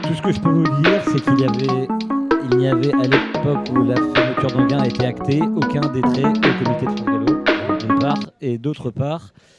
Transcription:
<<
  \new Staff \with { instrumentName = "Synth pluck" } { \time 4/4 \key cis \minor \tempo 4 = 145 dis8 gis8 cis'8 dis'8 dis''8 dis'8 cis'8 gis8 | fis8 a8 cis'8 e'8 fis'8 e'8 cis'8 a8 | dis8 gis8 cis'8 dis'8 dis''8 dis'8 cis'8 gis8 | b,8 fis8 a8 b8 dis'8 b8 a8 fis8 |
dis8 gis8 cis'8 dis'8 dis''8 dis'8 cis'8 gis8 | }
  \new Staff \with { instrumentName = "808-style bass" } { \clef bass \time 4/4 \key cis \minor r1 | r1 | cis,8. gis,16. cis,16. e,8 r8 cis,4. | b,,4 r8 b,,8 r8 b,16 b,,16 b,,8 r8 |
cis,4 r8 cis,8. cis16 b,,4 r8 | }
  \new DrumStaff \with { instrumentName = "Drums" } \drummode { \time 4/4 hh8. hh16 r8 hh8 <hc hh sn>8. hh16 r16 hh16 hh32 hh32 hh32 hh32 | hh8. hh16 r8 <hh ss>8 hh8. hh16 r16 hh16 <hc ss sn>8 | hh8. hh16 r8 hh8 <hc hh sn>8. hh16 r16 hh16 hh32 hh32 hh32 hh32 | hh8. hh16 r8 hh8 hh8. hh16 r16 hh16 <hc sn>8 |
hh8. hh16 r8 hh8 <hc hh sn>8. hh16 r16 hh16 hh32 hh32 hh16 | }
>>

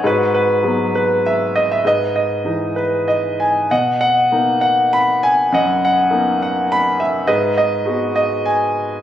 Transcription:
<<
  \new Staff \with { instrumentName = "Grand piano" } { \time 3/4 \key gis \minor \tempo 4 = 100 << { b'8 b'4 b'8 e''8 dis''16 e''16 | dis''8 dis''4 b'8 dis''8 gis''8 | fis''8 fis''4 fis''8 b''8 gis''8 | fis''8 fis''4 fis''8 b''8 e''8 |
dis''8 dis''4 dis''8 gis''4 | } \\ { fis'4. r4. | b'4. r4. | dis''4. r4. | dis''4. r4. |
b'4. r4. | } >> }
  \new Staff \with { instrumentName = "Grand piano" } { \time 3/4 \key gis \minor gis,4 <fis gis b>4 r4 | gis,4 <e gis dis'>4 r4 | b,4 <ais b dis'>4 r4 | fis,4 <ais b dis'>4 r4 |
gis,4 <gis b fis'>4 r4 | }
>>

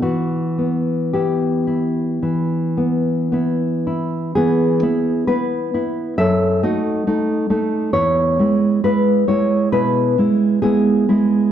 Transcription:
\new Staff \with { instrumentName = "Nylon-string guitar" } { \time 4/4 \key e \minor \tempo 4 = 66 << { fis'4 g'2~ g'8 r8 | \key e \major <b gis'>4 <e' b'>4 <a' e''>8 <fis' dis''>4. | <e' cis''>4 <e' b'>8 <e' cis''>8 <e' b'>4 <b gis'>4 | } \\ { e8 b8 <b e'>8 e'8 e8 b8 <b e'>8 e'8 | e8 <b e'>8 b8 <b e'>8 fis,8 <a dis'>8 <a dis'>8 <a dis'>8 | e,8 <gis e'>8 gis8 gis8 b,8 <gis e'>8 <gis e'>8 <gis e'>8 | } >> }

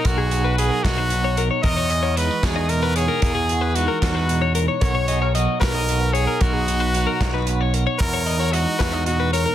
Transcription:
<<
  \new Staff \with { instrumentName = "Clean electric guitar" } { \time 6/8 \key b \major \tempo 4. = 75 ais'16 gis'8 b'8 ais'8 b'8 cis''16 ais'16 cis''16 | ais'16 cis''16 dis''16 cis''16 dis''8 b'16 dis''8 b'16 cis''16 ais'16~ | ais'16 gis'8 b'8 ais'8 b'8 cis''16 ais'16 cis''16 | ais'16 cis''16 dis''16 cis''16 dis''8 b'16 dis''8 b'16 cis''16 ais'16~ |
ais'16 gis'8 b'8 ais'8 b'8 cis''16 ais'16 cis''16 | ais'16 cis''16 dis''16 cis''16 dis''8 b'16 dis''8 b'16 cis''16 ais'16 | }
  \new Staff \with { instrumentName = "Trumpet" } { \time 6/8 \key b \major fis'4 gis'8 fis'4 r8 | dis''4 b'8 gis'8 ais'8 gis'8 | gis'4 fis'8 fis'4 r8 | cis''4 r8 ais'4 gis'8 |
fis'2 r4 | ais'4 fis'4 fis'8 ais'8 | }
  \new Staff \with { instrumentName = "Clean electric guitar" } { \time 6/8 \key b \major << { dis'8 dis'8 fis'4 dis'4 | dis'16 fis'16 gis'16 ais'16 dis'16 fis'16 dis'8 dis'16 fis'8. | fis'8 fis'8 dis'8 dis'8 dis'4 | fis'8 gis'16 ais'16 fis'4 fis'4 |
dis'8 dis'8 dis'8 dis'8 fis'4 | fis'8 dis'16 fis'16 dis'8 r8 dis'4 | } \\ { <b, fis>4 fis4 b,4 | e4 gis4 b,4 | e4 gis4 b,4 | b,4 fis4 b,4 |
b,4 fis4 b,4 | e4 gis4 b,4 | } >> }
  \new Staff \with { instrumentName = "Picked electric bass" } { \clef bass \time 6/8 \key b \major b,,4. b,,4. | e,4. e,4. | e,4. e,4. | b,,4. b,,4. |
b,,4. b,,4. | e,4. e,4. | }
  \new DrumStaff \with { instrumentName = "Drums" } \drummode { \time 6/8 <hh bd>8 hh8 hh8 <hh bd sn>8 hh8 hh8 | <hh bd>8 hh8 hh8 <hh bd sn>8 hh8 hh8 | <hh bd>8 hh8 hh8 <hh bd sn>8 hh8 hh8 | <hh bd>8 hh8 hh8 <hh bd sn>8 hh8 hh8 |
<hh bd>8 hh8 hh8 <hh bd sn>8 hh8 hh8 | <hh bd>8 hh8 hh8 <hh bd sn>8 hh8 hh8 | }
>>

